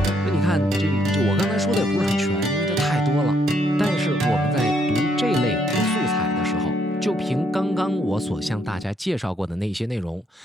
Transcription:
\new Staff \with { instrumentName = "Steel-string acoustic guitar" } { \clef bass \time 4/4 \key d \major \tempo 4 = 81 g,4 g8 d'8 g,8 g'8 g8 d'8 | d4 fis8 d'8 d8 fis'8 fis8 d'8 | <d fis a d' fis'>1 | }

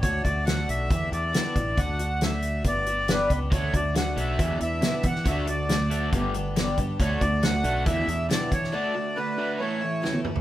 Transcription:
<<
  \new Staff \with { instrumentName = "Accordion" } { \time 4/4 \key d \major \tempo 4 = 138 cis''8 d''8 fis''8 e''4 d''4. | fis''4 e''4 d''4 b'8. r16 | cis''8 d''8 fis''8 e''4 e''4 fis''8 | e''8 d''4. r2 |
cis''8 d''8 fis''4 e''4 d''8 cis''8 | d''4 b'4 cis''4. r8 | }
  \new Staff \with { instrumentName = "Twelve-string acoustic guitar" } { \time 4/4 \key d \major <d a d' fis'>8 <a d' fis'>8 <d a d' fis'>4 <e g d' e'>8 <e g d' e'>8 <e, b, e g d' e'>8 <e g d' e'>8 | <d a d' fis'>8 <a d' fis'>8 <d a d' fis'>4 <g b d' g'>8 <g b d' g'>8 <g, d g b d' g'>8 <g b d' g'>8 | <d a d' fis'>8 <a d' fis'>8 <d a d' fis'>4 <e g d' e'>8 <e g d' e'>8 <e, b, e g d' e'>8 <e g d' e'>8 | <d a d' fis'>8 <a d' fis'>8 <d a d' fis'>4 <g b d' g'>8 <g b d' g'>8 <g, d g b d' g'>8 <g b d' g'>8 |
<d a d' fis'>8 <a d' fis'>8 <d a d' fis'>4 <e g d' e'>8 <e g d' e'>8 <e, b, e g d' e'>8 <e g d' e'>8 | <d a d' fis'>8 <a d' fis'>8 <d a d' fis'>4 <e a cis' e'>8 <a cis' e'>8 <a, e a cis' e'>8 <a cis' e'>8 | }
  \new Staff \with { instrumentName = "Overdriven electric guitar" } { \clef bass \time 4/4 \key d \major r1 | r1 | <d a d'>8 <d a>8 <d a>8 <d a d'>8 <e, b, e>8 <e, b,>8 <e, b,>8 <e, b,>8 | <d a d'>8 <d a>8 <d a>8 <d a d'>8 <g, d g>8 <g, d>8 <g, d>8 <g, d>8 |
<d a d'>8 <d a>8 <d a>8 <d a d'>8 <e, b, e>8 <e, b,>8 <e, b,>8 <e, b,>8 | <d a d'>8 <d a>8 <d a>8 <d a d'>8 <a, e a>8 <a, e>8 <a, e>8 <a, e>8 | }
  \new Staff \with { instrumentName = "Fingered electric bass" } { \clef bass \time 4/4 \key d \major d,8 d,4 b,,8 e,8 e,8 r8 a,,8 | d,2 g,,4. cis,8 | d,8 d,4 b,,8 e,8 e,8 r8 e8 | d,2 g,,4. g,8 |
d,8 d,4 b,,8 e,8 e,8 r8 e8 | r1 | }
  \new DrumStaff \with { instrumentName = "Drums" } \drummode { \time 4/4 <hh bd>8 <hh bd>8 <hh sn>8 hh8 <hh bd>8 hh8 <hh sn>8 <hh bd>8 | <hh bd>8 hh8 <hh sn>8 hh8 <hh bd>8 hh8 <hh sn>8 <hh bd>8 | <hh bd>8 <hh bd>8 <hh sn>8 hh8 <hh bd>8 hh8 <hh sn>8 <hh bd>16 sn16 | <hh bd>8 hh8 <hh sn>8 hh8 <hh bd>8 hh8 <hh sn>8 <hh bd>8 |
<hh bd>8 <hh bd>8 <hh sn>8 hh8 <hh bd>8 hh8 <hh sn>8 <hh bd>16 sn16 | r4 r4 r4 sn16 tommh16 toml16 tomfh16 | }
>>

